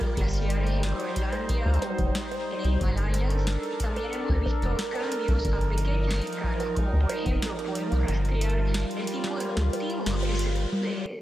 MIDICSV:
0, 0, Header, 1, 5, 480
1, 0, Start_track
1, 0, Key_signature, -2, "minor"
1, 0, Tempo, 659341
1, 126, Time_signature, 4, 2, 24, 8
1, 8052, End_track
2, 0, Start_track
2, 0, Title_t, "Ambient pad"
2, 0, Program_c, 0, 92
2, 0, Note_on_c, 0, 55, 92
2, 0, Note_on_c, 0, 65, 84
2, 0, Note_on_c, 0, 70, 100
2, 96, Note_off_c, 0, 70, 0
2, 107, Note_off_c, 0, 65, 0
2, 126, Note_on_c, 0, 72, 100
2, 127, Note_on_c, 0, 63, 79
2, 2017, Note_off_c, 0, 55, 0
2, 2027, Note_off_c, 0, 63, 0
2, 2027, Note_off_c, 0, 72, 0
2, 2045, Note_on_c, 0, 69, 90
2, 2045, Note_on_c, 0, 70, 104
2, 2046, Note_on_c, 0, 62, 82
2, 3946, Note_off_c, 0, 62, 0
2, 3946, Note_off_c, 0, 69, 0
2, 3966, Note_on_c, 0, 63, 86
2, 3967, Note_on_c, 0, 53, 93
2, 5867, Note_off_c, 0, 53, 0
2, 5867, Note_off_c, 0, 63, 0
2, 5886, Note_on_c, 0, 55, 90
2, 5886, Note_on_c, 0, 65, 85
2, 7776, Note_off_c, 0, 70, 0
2, 7786, Note_off_c, 0, 55, 0
2, 7786, Note_off_c, 0, 65, 0
2, 7804, Note_on_c, 0, 55, 89
2, 7805, Note_on_c, 0, 63, 80
2, 7805, Note_on_c, 0, 72, 98
2, 8052, Note_off_c, 0, 55, 0
2, 8052, Note_off_c, 0, 63, 0
2, 8052, Note_off_c, 0, 72, 0
2, 8052, End_track
3, 0, Start_track
3, 0, Title_t, "Synth arpeggio sound"
3, 0, Program_c, 1, 84
3, 7806, Note_on_c, 1, 55, 81
3, 7911, Note_off_c, 1, 55, 0
3, 8052, End_track
4, 0, Start_track
4, 0, Title_t, "Analog synth bass"
4, 0, Program_c, 2, 38
4, 126, Note_on_c, 2, 31, 95
4, 679, Note_off_c, 2, 31, 0
4, 1205, Note_on_c, 2, 38, 99
4, 1296, Note_off_c, 2, 38, 0
4, 1445, Note_on_c, 2, 29, 90
4, 1536, Note_off_c, 2, 29, 0
4, 1925, Note_on_c, 2, 36, 85
4, 2016, Note_off_c, 2, 36, 0
4, 2045, Note_on_c, 2, 31, 94
4, 2599, Note_off_c, 2, 31, 0
4, 3125, Note_on_c, 2, 38, 100
4, 3216, Note_off_c, 2, 38, 0
4, 3365, Note_on_c, 2, 29, 91
4, 3456, Note_off_c, 2, 29, 0
4, 3845, Note_on_c, 2, 36, 96
4, 3936, Note_off_c, 2, 36, 0
4, 3965, Note_on_c, 2, 31, 100
4, 4519, Note_off_c, 2, 31, 0
4, 5045, Note_on_c, 2, 38, 96
4, 5136, Note_off_c, 2, 38, 0
4, 5285, Note_on_c, 2, 29, 96
4, 5376, Note_off_c, 2, 29, 0
4, 5765, Note_on_c, 2, 36, 88
4, 5856, Note_off_c, 2, 36, 0
4, 5885, Note_on_c, 2, 31, 97
4, 6439, Note_off_c, 2, 31, 0
4, 6965, Note_on_c, 2, 38, 97
4, 7056, Note_off_c, 2, 38, 0
4, 7325, Note_on_c, 2, 31, 82
4, 7759, Note_off_c, 2, 31, 0
4, 8052, End_track
5, 0, Start_track
5, 0, Title_t, "Drums"
5, 5, Note_on_c, 9, 42, 39
5, 6, Note_on_c, 9, 36, 107
5, 78, Note_off_c, 9, 42, 0
5, 79, Note_off_c, 9, 36, 0
5, 125, Note_on_c, 9, 42, 59
5, 126, Note_on_c, 9, 36, 114
5, 198, Note_off_c, 9, 42, 0
5, 199, Note_off_c, 9, 36, 0
5, 245, Note_on_c, 9, 42, 38
5, 318, Note_off_c, 9, 42, 0
5, 365, Note_on_c, 9, 42, 89
5, 438, Note_off_c, 9, 42, 0
5, 485, Note_on_c, 9, 42, 36
5, 558, Note_off_c, 9, 42, 0
5, 605, Note_on_c, 9, 38, 108
5, 605, Note_on_c, 9, 42, 60
5, 678, Note_off_c, 9, 38, 0
5, 678, Note_off_c, 9, 42, 0
5, 725, Note_on_c, 9, 42, 39
5, 798, Note_off_c, 9, 42, 0
5, 845, Note_on_c, 9, 42, 88
5, 846, Note_on_c, 9, 36, 85
5, 918, Note_off_c, 9, 36, 0
5, 918, Note_off_c, 9, 42, 0
5, 965, Note_on_c, 9, 42, 36
5, 965, Note_on_c, 9, 60, 35
5, 1038, Note_off_c, 9, 42, 0
5, 1038, Note_off_c, 9, 60, 0
5, 1085, Note_on_c, 9, 36, 100
5, 1085, Note_on_c, 9, 42, 61
5, 1158, Note_off_c, 9, 36, 0
5, 1158, Note_off_c, 9, 42, 0
5, 1265, Note_on_c, 9, 42, 40
5, 1325, Note_off_c, 9, 42, 0
5, 1325, Note_on_c, 9, 42, 88
5, 1325, Note_on_c, 9, 60, 49
5, 1385, Note_off_c, 9, 60, 0
5, 1385, Note_on_c, 9, 60, 40
5, 1398, Note_off_c, 9, 42, 0
5, 1445, Note_off_c, 9, 60, 0
5, 1445, Note_on_c, 9, 36, 120
5, 1445, Note_on_c, 9, 42, 37
5, 1445, Note_on_c, 9, 60, 34
5, 1505, Note_off_c, 9, 60, 0
5, 1505, Note_on_c, 9, 60, 28
5, 1518, Note_off_c, 9, 36, 0
5, 1518, Note_off_c, 9, 42, 0
5, 1565, Note_on_c, 9, 38, 119
5, 1565, Note_on_c, 9, 42, 64
5, 1578, Note_off_c, 9, 60, 0
5, 1638, Note_off_c, 9, 38, 0
5, 1638, Note_off_c, 9, 42, 0
5, 1685, Note_on_c, 9, 42, 39
5, 1685, Note_on_c, 9, 60, 49
5, 1758, Note_off_c, 9, 42, 0
5, 1758, Note_off_c, 9, 60, 0
5, 1925, Note_on_c, 9, 42, 35
5, 1998, Note_off_c, 9, 42, 0
5, 2045, Note_on_c, 9, 36, 115
5, 2046, Note_on_c, 9, 42, 62
5, 2118, Note_off_c, 9, 36, 0
5, 2118, Note_off_c, 9, 42, 0
5, 2165, Note_on_c, 9, 42, 38
5, 2238, Note_off_c, 9, 42, 0
5, 2285, Note_on_c, 9, 42, 84
5, 2358, Note_off_c, 9, 42, 0
5, 2405, Note_on_c, 9, 42, 37
5, 2478, Note_off_c, 9, 42, 0
5, 2525, Note_on_c, 9, 38, 109
5, 2525, Note_on_c, 9, 42, 58
5, 2598, Note_off_c, 9, 38, 0
5, 2598, Note_off_c, 9, 42, 0
5, 2645, Note_on_c, 9, 42, 39
5, 2718, Note_off_c, 9, 42, 0
5, 2765, Note_on_c, 9, 36, 81
5, 2765, Note_on_c, 9, 42, 93
5, 2838, Note_off_c, 9, 36, 0
5, 2838, Note_off_c, 9, 42, 0
5, 2885, Note_on_c, 9, 42, 35
5, 2885, Note_on_c, 9, 60, 37
5, 2958, Note_off_c, 9, 42, 0
5, 2958, Note_off_c, 9, 60, 0
5, 3005, Note_on_c, 9, 42, 59
5, 3078, Note_off_c, 9, 42, 0
5, 3125, Note_on_c, 9, 36, 117
5, 3198, Note_off_c, 9, 36, 0
5, 3245, Note_on_c, 9, 36, 122
5, 3245, Note_on_c, 9, 60, 55
5, 3318, Note_off_c, 9, 36, 0
5, 3318, Note_off_c, 9, 60, 0
5, 3365, Note_on_c, 9, 42, 38
5, 3438, Note_off_c, 9, 42, 0
5, 3485, Note_on_c, 9, 38, 124
5, 3485, Note_on_c, 9, 42, 63
5, 3558, Note_off_c, 9, 38, 0
5, 3558, Note_off_c, 9, 42, 0
5, 3605, Note_on_c, 9, 42, 36
5, 3605, Note_on_c, 9, 60, 50
5, 3645, Note_off_c, 9, 60, 0
5, 3645, Note_on_c, 9, 60, 41
5, 3678, Note_off_c, 9, 42, 0
5, 3685, Note_off_c, 9, 60, 0
5, 3685, Note_on_c, 9, 60, 33
5, 3725, Note_on_c, 9, 42, 92
5, 3758, Note_off_c, 9, 60, 0
5, 3798, Note_off_c, 9, 42, 0
5, 3845, Note_on_c, 9, 36, 99
5, 3845, Note_on_c, 9, 42, 37
5, 3918, Note_off_c, 9, 36, 0
5, 3918, Note_off_c, 9, 42, 0
5, 3965, Note_on_c, 9, 36, 109
5, 3965, Note_on_c, 9, 42, 63
5, 4038, Note_off_c, 9, 36, 0
5, 4038, Note_off_c, 9, 42, 0
5, 4085, Note_on_c, 9, 42, 40
5, 4158, Note_off_c, 9, 42, 0
5, 4205, Note_on_c, 9, 42, 89
5, 4278, Note_off_c, 9, 42, 0
5, 4445, Note_on_c, 9, 38, 105
5, 4445, Note_on_c, 9, 42, 28
5, 4518, Note_off_c, 9, 38, 0
5, 4518, Note_off_c, 9, 42, 0
5, 4525, Note_on_c, 9, 42, 37
5, 4565, Note_off_c, 9, 42, 0
5, 4565, Note_on_c, 9, 42, 40
5, 4605, Note_off_c, 9, 42, 0
5, 4605, Note_on_c, 9, 42, 53
5, 4678, Note_off_c, 9, 42, 0
5, 4685, Note_on_c, 9, 36, 81
5, 4758, Note_off_c, 9, 36, 0
5, 4805, Note_on_c, 9, 42, 37
5, 4805, Note_on_c, 9, 60, 35
5, 4878, Note_off_c, 9, 42, 0
5, 4878, Note_off_c, 9, 60, 0
5, 4925, Note_on_c, 9, 36, 97
5, 4925, Note_on_c, 9, 42, 61
5, 4998, Note_off_c, 9, 36, 0
5, 4998, Note_off_c, 9, 42, 0
5, 5165, Note_on_c, 9, 42, 91
5, 5165, Note_on_c, 9, 60, 55
5, 5238, Note_off_c, 9, 42, 0
5, 5238, Note_off_c, 9, 60, 0
5, 5285, Note_on_c, 9, 42, 41
5, 5286, Note_on_c, 9, 36, 112
5, 5357, Note_off_c, 9, 42, 0
5, 5358, Note_off_c, 9, 36, 0
5, 5405, Note_on_c, 9, 38, 116
5, 5405, Note_on_c, 9, 42, 67
5, 5477, Note_off_c, 9, 38, 0
5, 5477, Note_off_c, 9, 42, 0
5, 5524, Note_on_c, 9, 42, 39
5, 5597, Note_off_c, 9, 42, 0
5, 5644, Note_on_c, 9, 42, 89
5, 5717, Note_off_c, 9, 42, 0
5, 5765, Note_on_c, 9, 42, 39
5, 5837, Note_off_c, 9, 42, 0
5, 5885, Note_on_c, 9, 42, 69
5, 5957, Note_off_c, 9, 42, 0
5, 6005, Note_on_c, 9, 42, 40
5, 6078, Note_off_c, 9, 42, 0
5, 6125, Note_on_c, 9, 42, 97
5, 6185, Note_off_c, 9, 42, 0
5, 6185, Note_on_c, 9, 42, 39
5, 6258, Note_off_c, 9, 42, 0
5, 6365, Note_on_c, 9, 38, 114
5, 6365, Note_on_c, 9, 42, 66
5, 6438, Note_off_c, 9, 38, 0
5, 6438, Note_off_c, 9, 42, 0
5, 6485, Note_on_c, 9, 42, 44
5, 6558, Note_off_c, 9, 42, 0
5, 6605, Note_on_c, 9, 42, 93
5, 6678, Note_off_c, 9, 42, 0
5, 6725, Note_on_c, 9, 38, 59
5, 6798, Note_off_c, 9, 38, 0
5, 6845, Note_on_c, 9, 42, 68
5, 6918, Note_off_c, 9, 42, 0
5, 6966, Note_on_c, 9, 38, 63
5, 6966, Note_on_c, 9, 42, 43
5, 7039, Note_off_c, 9, 38, 0
5, 7039, Note_off_c, 9, 42, 0
5, 7086, Note_on_c, 9, 42, 92
5, 7086, Note_on_c, 9, 60, 58
5, 7158, Note_off_c, 9, 42, 0
5, 7158, Note_off_c, 9, 60, 0
5, 7205, Note_on_c, 9, 42, 42
5, 7278, Note_off_c, 9, 42, 0
5, 7326, Note_on_c, 9, 38, 124
5, 7326, Note_on_c, 9, 42, 70
5, 7398, Note_off_c, 9, 38, 0
5, 7398, Note_off_c, 9, 42, 0
5, 7445, Note_on_c, 9, 42, 40
5, 7445, Note_on_c, 9, 60, 55
5, 7518, Note_off_c, 9, 42, 0
5, 7518, Note_off_c, 9, 60, 0
5, 7565, Note_on_c, 9, 42, 98
5, 7638, Note_off_c, 9, 42, 0
5, 7685, Note_on_c, 9, 42, 40
5, 7758, Note_off_c, 9, 42, 0
5, 8052, End_track
0, 0, End_of_file